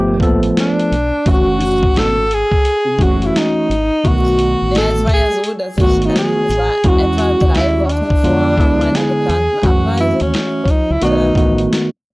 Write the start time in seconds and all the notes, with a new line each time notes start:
Already playing: G1 F3 A3 B3 G4
0.20 A1 F3 A3 B3 A4, kick, closed hi-hat
0.43 closed hi-hat
0.57 D4, snare, closed hi-hat
0.79 closed hi-hat
0.91 B1, closed hi-hat
1.26 F#1 E3 A3 C#4 F#4, kick, closed hi-hat
1.60 closed hi-hat
1.82 G#1, kick
1.96 A4, snare, closed hi-hat
2.31 G#4, closed hi-hat
2.52 kick
2.65 closed hi-hat
2.98 F#1 E3 A3 C#4 F#4, kick, closed hi-hat
3.03 F#4
3.22 closed hi-hat
3.26 E4
3.36 D#4, snare, closed hi-hat
3.69 G#1, closed hi-hat
4.04 B1 D3 A3 B3 F#4, kick, closed hi-hat
4.08 D#3 F#4
4.39 closed hi-hat
4.62 A1
4.75 A4, snare, closed hi-hat
5.08 kick, closed hi-hat
5.13 G#4
5.44 closed hi-hat
5.78 G#1 D#3 A3 B3 F#4, kick, closed hi-hat
5.83 F#4
6.02 D#4, closed hi-hat
6.16 G#4, snare, closed hi-hat
6.49 A1, closed hi-hat
6.84 E2 G#3 C#4 E4 F#4, kick, closed hi-hat
6.88 F#4
7.18 closed hi-hat
7.41 D#2, kick
7.55 E4, snare, closed hi-hat
7.86 C#4, closed hi-hat
7.92 D4
8.10 kick
8.23 F2 D3 G#3 B3 F4, closed hi-hat
8.57 D2 D3 G#3 B3 E4, kick, closed hi-hat
8.81 closed hi-hat
8.95 G#4, snare, closed hi-hat
9.29 E2, closed hi-hat
9.62 F#2 E3 A3 C#4 F#4, kick, closed hi-hat
9.98 E4, closed hi-hat
10.20 D#2 C#4, closed hi-hat
10.34 snare, closed hi-hat
10.65 kick, closed hi-hat
10.71 D#4
10.90 C#2 E4
11.01 B1 D#3 A3 B3 D#4 F#4, closed hi-hat
11.35 A1 D#3 A3 B3 F#4, kick, closed hi-hat
11.58 closed hi-hat
11.73 snare, closed hi-hat